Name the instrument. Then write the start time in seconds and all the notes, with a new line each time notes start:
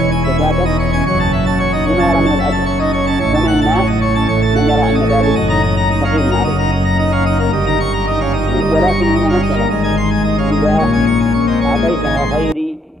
pipe organ
Already playing: E1 E2
0.11 G#5
0.24 E5
0.38 G#5
0.52 C#5
0.65 D#4 D#5
0.79 C#5
0.92 C#4 G#5
1.06 F#1 F#2 C#5
1.19 A5
1.33 E5
1.46 A5
1.60 C#5
1.73 D#4 D#5
1.86 C#5
1.99 C#4 A5
2.13 C#3 C#5
2.26 A5
2.39 E5
2.52 A5
2.66 C#5
2.79 D#4 D#5
2.93 C#5
3.07 C#4 A5
3.20 A1 A2 C#5
3.34 A5
3.47 F#5
3.61 A5
3.75 C#5
3.87 D#5
4.02 C#5
4.15 C#4 A5
4.28 A1 A2 C#5
4.42 A5
4.55 F#5
4.68 A5
4.82 C#5
4.95 D#5
5.09 C#5
5.22 C#4 A5
5.35 F#1 F#2 D#5
5.49 D#4 A#5
5.63 D#5
5.77 A#5
5.91 D#4 D#5
6.04 C#4 F5
6.18 D#4 D#5
6.31 A#3 A#5
6.44 F#1 F#2 D#5
6.58 D#4 A#5
6.71 D#5
6.85 A#5
6.99 D#4 D#5
7.12 C#4 F5
7.26 D#4 D#5
7.39 A#3 A#5
7.53 G1 G2 D#5
7.66 D#4 A#5
7.80 C#6
7.93 A#5
8.07 D#4 D#5
8.21 C#4 F5
8.33 D#4 D#5
8.47 A#3 A#5
8.60 G1 G2 D#5
8.74 D#4 A#5
8.87 C#6
9.02 A#5
9.15 D#4 D#5
9.29 C#4 F5
9.43 D#4 D#5
9.56 A#3 A#5
9.70 G#1 G#2 D#5
9.84 D#4 G#5
9.97 C6
10.11 G#5
10.24 D#4 D#5
10.38 C#4 F5
10.52 D#4 D#5
10.65 G#3 G#5
10.79 A#1 A#2 C#5
10.93 C#4 G#5
11.06 C#6
11.20 G#5
11.33 C#4 C#5
11.47 C4 D#5
11.61 C#4 C#5
11.74 G#3 G#5
11.88 G#1 G#2 D#5
12.03 D#4 G#5
12.16 C6
12.30 G#5
12.44 D#4 D#5